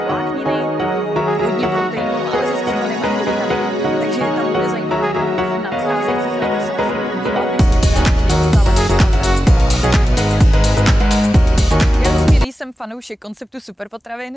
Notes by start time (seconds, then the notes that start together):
Already playing: D#5 F#5
0.09 D#3 D#4 F#4 A#4 C#5 D#5 F#5
0.46 D#3 F#4 A#4 C#5 D#5 G#5
0.80 F#3 F#4 A#4 C#5 D#5 F#5
1.03 F#4 E5 A#5
1.16 F#3 F#4 A#4 C#5 E5 A#5
1.26 G#4
1.39 F#3 F#4 G#4 A#4 C#5 E5 A#5
1.63 F#3 F#4 A#4 C#5 E5 F#5
1.73 F#4
1.96 B3 A#4 B4 C#5 D#5 F5 A#5
2.30 B3 G#4 A#4 B4 C#5 D#5 F#5
2.44 G#4
2.67 G#3 G#4 A#4 B4 D#5 F#5 B5
3.03 G#3 G#4 A#4 B4 D#5 A#5
3.27 G#3 G#4 A#4 B4 D#5 A#5
3.50 G#3 G#4 A#4 B4 D#5 F#5
3.84 D#3 D#4 F#4 A#4 C#5 D#5 F#5
4.21 D#3 F#4 A#4 C#5 D#5 G#5
4.55 F#3 F#4 A#4 C#5 D#5 F#5
4.78 F#4 E5 A#5
4.91 F#3 F#4 A#4 C#5 E5 A#5
5.01 G#4
5.14 F#3 F#4 G#4 A#4 C#5 E5 A#5
5.38 F#3 F#4 A#4 C#5 E5 F#5
5.72 B3 A#4 B4 C#5 D#5 F5
5.85 G#4
6.08 B3 A#4 B4 C#5 D#5 F#5
6.42 G#3 G#4 A#4 B4 D#5 F#5 B5
6.79 G#3 G#4 A#4 B4 D#5 A#5
6.89 G#3 G#4 A#4 B4 D#5 A#5
7.25 G#3 G#4 A#4 B4 D#5 A#5
7.36 G#4 A#4 B4 D#5 F#5
7.59 D#1 D#3 F#4 A#4 C#5 D#5 F#5 C#6 F#6, kick, closed hi-hat, ride, shaker
7.72 closed hi-hat, ride
7.83 kick, open hi-hat, ride, shaker
7.96 D#1 D#3 F#4 A#4 C#5 D#5 G#5, snare, closed hi-hat, shaker
8.06 kick, snare, clap, closed hi-hat, ride, shaker
8.19 closed hi-hat
8.29 D#2 F#3 F#4 A#4 C#5 D#5 F#5, open hi-hat, ride, shaker
8.43 shaker
8.53 F#5 E6 A#6, kick, closed hi-hat, open hi-hat, shaker
8.66 F#1 F#3 F#4 A#4 C#5 E5 A#5, closed hi-hat, ride
8.76 G#4, open hi-hat, ride, shaker
8.89 F#1 F#3 F#4 G#4 A#4 C#5 E5 A#5, closed hi-hat, ride, shaker
9.00 kick, snare, clap, closed hi-hat, ride, shaker
9.13 F#1 F#3 F#4 A#4 C#5 E5 F#5, closed hi-hat
9.23 F#4, open hi-hat, ride, shaker
9.36 closed hi-hat, shaker
9.47 B1 B3 A#4 B4 C#5 D#5 F5 A#5 C#6 D#6 F6, kick, closed hi-hat, ride, shaker
9.60 closed hi-hat
9.70 open hi-hat, ride, shaker
9.83 B1 B3 G#4 A#4 B4 C#5 D#5 F#5, closed hi-hat, shaker
9.93 G#4, kick, snare, clap, closed hi-hat, ride, shaker
10.07 closed hi-hat
10.17 G#1 G#3 G#4 A#4 B4 D#5 F#5 A#5 B5, open hi-hat, ride, shaker
10.30 shaker
10.40 kick, closed hi-hat, ride, shaker
10.53 G#1 G#3 G#4 A#4 B4 D#5 A#5, closed hi-hat
10.64 open hi-hat, ride, shaker
10.77 G#1 G#3 G#4 A#4 B4 D#5 A#5, closed hi-hat, shaker
10.87 kick, snare, clap, closed hi-hat, ride, shaker
11.00 G#2 G#3 G#4 A#4 B4 D#5 F#5, closed hi-hat, ride
11.11 snare, open hi-hat, ride, shaker
11.24 closed hi-hat, ride, shaker
11.34 D#1 D#3 F#4 A#4 C#5 D#5 F#5 C#6 F#6, kick, closed hi-hat, ride, shaker
11.47 closed hi-hat, ride
11.57 kick, open hi-hat, ride, shaker
11.70 D#2 D#3 F#4 A#4 C#5 D#5 G#5, snare, closed hi-hat, shaker
11.80 kick, snare, clap, closed hi-hat, ride, shaker
11.94 closed hi-hat
12.04 D#2 F#3 F#4 A#4 C#5 D#5 F#5, open hi-hat, ride, shaker
12.18 shaker
12.28 F#5 E6 A#6, kick, closed hi-hat, open hi-hat, shaker
12.41 F#1 F#3 F#4 A#4 C#5 E5 A#5, closed hi-hat, ride